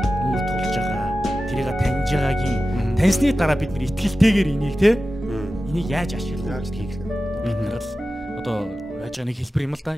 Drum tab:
HH |x-x-x-|x-x-x-|------|------|
SD |----o-|----o-|------|------|
BD |o-----|o-----|------|------|

HH |------|
SD |------|
BD |------|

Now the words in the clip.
нүүр тулж байгаа. Тэрийг таньж байгаагийн таньсны дараа бид нар ихтгэлтэйгээр энийг те энийг яаж ашиглах уу гэдгийг бид нар л одоо яаж байгаа нэг хэлбэр юм л да.